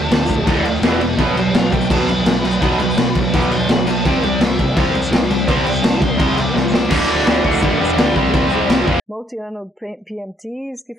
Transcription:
Already playing: D2 A2 D3 A3 F#4 A5
0.09 D1 D2 A2, snare, crash
0.29 D1 D2 A2, kick, crash
0.47 D1 D2 A2 D3, kick, crash
0.65 D2 A2, crash
0.80 E1 E2 B2 E3, snare, crash
0.85 E3
1.01 E2 B2, crash
1.17 B1 B2 F#3 B3 D4 F#4 B4, kick, crash
1.34 B1 B2 F#3 C5, crash
1.53 B1 B2 F#3 F5, snare, crash
1.72 B1 B2 F#3 G5, kick, crash
1.90 B1 B2 F#3 B3 A5, kick, crash
2.08 B2 F#3 B5, crash
2.25 B1 B2 F#3, snare, crash
2.42 B2 F#3 B3 D4 F#4 B4, crash
2.60 B1 B2 F#3 B3 D4 F#4 B4, kick, crash
2.77 B1 B2 F#3, crash
2.96 B1 B2 F#3, snare, crash
3.15 B1 B2 F#3, kick, crash
3.33 B1 B2 F#3 B3 D6, kick, crash
3.52 B2 F#3 C6, crash
3.68 B1 B2 F#3 B5, snare, crash
3.85 B2 F#3 B3 D4 F#4 B4 A5, crash
4.04 C2 C3 G3 C4 E4 G4 C5 G5, kick, crash
4.22 C2 C3 G3 D5, crash
4.40 C2 C3 G3 E5, snare, crash
4.59 C2 C3 G3, kick, crash
4.75 C2 C3 G3 C4, kick, crash
4.93 C3 G3, crash
5.11 C2 C3 G3, snare, crash
5.30 C3 G3 C4 E4 G4 C5, crash
5.47 C2 C3 G3 C4 E4 G4 C5 D5, kick, crash
5.64 C2 C3 G3 G5, crash
5.82 C2 C3 G3 A5, snare, crash
6.00 C2 C3 G3 C6, kick, crash
6.18 C2 C3 G3 C4, kick, crash
6.37 C3 G3 D6, crash
6.53 C2 C3 G3 D4 D5 C6, snare
6.72 C3 G3 C4 E4 G4 C5 E5 D6, snare
6.90 D1 D2 A2 D3 A3 D4 D5, kick, crash
6.94 F#4
7.07 D1 D2 A2 D3 D4 D5
7.25 D1 D2 A2 D3, snare, crash
7.43 D1 D2 A2 D3 F#4 F#5, kick
7.61 G1 G2 D3 G3 B3 D4 G4, kick, crash
7.79 E1 G2 D3 G3 G4 G5
7.96 D2 G2 D3 G3, snare, crash
8.14 C2 C3 G3 C4 E4 G4 C5, kick
8.32 C2 C3 G3 C4 E4 E5, kick, crash
8.51 C3 G3 C4 E4 E5
8.68 C2 C3 G3 C4, snare, crash
8.85 F1 F2 C3 F3 A3 C4, kick
8.90 F4

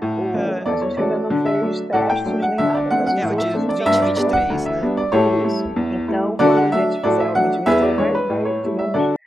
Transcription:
Already playing: A4 D5 F#5
0.02 A2
0.34 E3 A3 C#4
0.66 E2 A4 D5
0.82 C#5
0.97 E3 A3 C#4 F#4 A4 D5
1.30 D3
1.46 E5
1.62 F#3 A3 D4
1.93 A2 A4 D5 F#5
2.10 G5
2.25 F#3 A3 D4
2.42 F#5
2.58 D3 E5
2.75 D5
2.91 A3 C4 D4 F#5
3.07 F#5
3.22 A2
3.38 E5
3.54 A3 C4 D4
3.69 D5
3.86 G2 E5
4.02 D5
4.17 G3 B3 D4 D5
4.33 F#5
4.50 D2
4.66 E5
4.82 G3 B3 D4
4.97 D5
5.12 A2 G4 A4 C#5
5.44 G3 A3 E4
5.76 E2
6.08 G3 A3 E4
6.39 D3 F#4 A4 D5
6.57 F#5
6.72 F#3 A3 D4 E5
7.03 A2 F#4 A4 D5
7.20 E5
7.35 F#3 A3 D4 F#5
7.66 E2 G#4 B4 E5
7.82 D5
7.98 E3 G#3 D4 C#5
8.15 B4
8.29 A2
8.45 C#5
8.64 G3 A3 E4
8.79 E5
8.94 D3 F#4 A4 D5

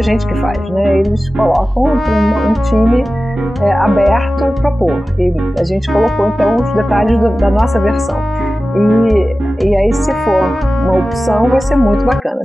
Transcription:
Already playing: G#3
0.04 G#1
0.34 C#4 F4 G#4
0.54 D#2, muted clean electric guitar stroke
0.84 C#4 F4 G#4
1.05 F1
1.35 C#4 F4 G#4
1.55 F#1
1.84 C#4 D#4 F#4 A#4
2.05 C#2
2.35 C#4 F#4 A#4
2.55 A#1 C#4, muted clean electric guitar stroke
2.85 A#3 C#4 F#4 A#4
2.91 B3
2.98 A#3
3.05 F1, muted clean electric guitar stroke
3.36 B3 C#4 F#4 A#4
3.56 F#1 C#4
3.86 C#4 F#4 A#4
4.06 C#2
4.37 C#4 F#4 A#4
4.57 A#1, muted clean electric guitar stroke
4.87 C#4 F#4 A#4
5.07 F#1, muted clean electric guitar stroke
5.38 C#4 F#4 A#4
5.57 C#2
5.88 C#4 D#4 F4 G#4
6.08 G#1
6.38 C#4 D#4 F4 G#4
6.58 B1 C#4, muted clean electric guitar stroke
6.88 A#3 C#4 F4 G#4
7.08 C#2, muted clean electric guitar stroke
7.39 A#1 B3 C#4 F4 G#4
7.59 C#2 C#4
7.88 C#4 F4 G#4
8.09 G#1 D#4
8.39 C#4 F4 G#4
8.59 B1 C#4, muted clean electric guitar stroke
8.89 C#4 F4 G#4
9.09 C#2, muted clean electric guitar stroke
9.40 C#4 F4 G#4
9.60 F#1
9.91 C#4 D#4 F#4 A#4
10.11 C#2
10.41 C#4 F#4 A#4
10.61 A#1 C#4, muted clean electric guitar stroke
10.92 A#3 C#4 F#4 A#4
11.11 C#2, muted clean electric guitar stroke
11.43 B3 C#4 F#4 A#4
11.62 F#1 C#4
11.93 C#4 F#4 A#4
12.12 C#2

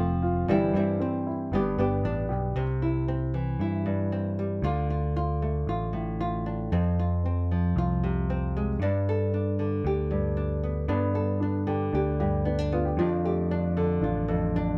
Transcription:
Already playing: F1 F2 F3 A3 C4 F4
0.23 F4
0.48 G1 G2 E3 G3 C4 E4 G4
0.74 G2 G3 C4 E4
1.00 C4
1.27 E4
1.52 G1 G2 B3 D4 G4
1.78 G1 B3 D4 G4
2.04 A1 D4
2.29 B1 G4
2.56 C2 C3 C4
2.82 E4
3.08 C4
3.34 E3
3.60 G2 E4
3.86 G2
4.12 C4
4.39 G3
4.62 D2 D3 F4
4.90 F4
5.17 F4
5.42 A3
5.67 A1 F4
5.93 A2
6.21 F4
6.46 D4
6.72 F2 C4
6.99 F4
7.26 C4
7.51 F3
7.76 C2 F4
8.04 C3
8.30 C4
8.57 G#3
8.80 G2 D4
9.09 A4
9.34 D4
9.59 D3
9.85 D2 G4
10.11 G2
10.37 D4
10.63 B3
10.88 G2 B3 D4
11.14 B3 A4
11.40 D4
11.67 D3 G4
11.93 D2 D4 G4
12.20 G2 G4
12.45 B3 D4
12.59 D4
12.72 B3 F4
12.85 G4
12.97 F2 F3 D4
13.24 A3 G4
13.51 D4
13.76 D3 A4
14.02 A1 D4 F4
14.28 F2 A4
14.55 D4

